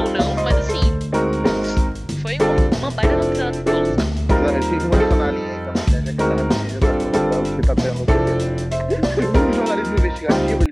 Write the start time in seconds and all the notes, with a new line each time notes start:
Already playing: G3 C4 D#4 F4 A4
0.06 closed hi-hat
0.19 C#2 D5 F5, snare
0.37 C5 D#5, closed hi-hat
0.50 A#4 D5, kick, closed hi-hat
0.68 A4 C5, closed hi-hat
0.82 D2, kick, closed hi-hat
1.01 closed hi-hat
1.12 G#3 C4 D#4 F#4 A#4, closed hi-hat
1.33 closed hi-hat
1.44 G#1 G#3 C4 D#4 F#4 A#4, snare
1.64 closed hi-hat
1.77 kick, closed hi-hat
1.95 closed hi-hat
2.09 G1, closed hi-hat
2.27 closed hi-hat
2.39 G3 C4 D4 F4 A4, closed hi-hat
2.58 kick, closed hi-hat
2.72 E1, snare
2.90 closed hi-hat
3.03 F1 E3 C4 D4 E4 A4, kick, closed hi-hat
3.10 F3
3.22 closed hi-hat
3.35 closed hi-hat
3.53 closed hi-hat
3.66 F3 C4 D4 E4 A4, closed hi-hat
3.85 closed hi-hat
3.98 D2, snare
4.16 closed hi-hat
4.29 D#2 G3 C4 D#4 F4 A#4, kick, closed hi-hat
4.48 closed hi-hat
4.61 closed hi-hat
4.80 closed hi-hat
4.92 G3 C4 D#4 F4 G#4, kick, closed hi-hat
5.00 A4
5.11 kick, closed hi-hat
5.25 F2
5.75 snare
5.87 D2, kick, closed hi-hat
6.06 closed hi-hat
6.18 G#3 C4 D#4 F#4 A#4, closed hi-hat
6.38 closed hi-hat
6.50 G#1, snare
6.69 closed hi-hat
6.82 G3 C4 D4 F4 A4, kick, closed hi-hat
7.00 closed hi-hat
7.13 G1 G3 C4 D4 F4 A4, closed hi-hat
7.32 closed hi-hat
7.45 closed hi-hat
7.63 kick, closed hi-hat
7.77 E1, snare
7.96 closed hi-hat
8.08 F1 E3 C4 D4 E4 A4, kick, closed hi-hat
8.14 F3
8.27 closed hi-hat
8.39 closed hi-hat
8.58 closed hi-hat
8.71 C5 E5, closed hi-hat
8.90 closed hi-hat
9.03 C2 D5, snare
9.22 A4 C5, closed hi-hat
9.34 D#2 G3 C4 D#4 F4 A#4, kick, closed hi-hat
9.52 closed hi-hat
9.66 closed hi-hat
9.84 closed hi-hat
9.97 kick, closed hi-hat
10.16 closed hi-hat
10.28 C#2 G3 C4 D#4 F4 G4, snare
10.48 closed hi-hat
10.61 kick, closed hi-hat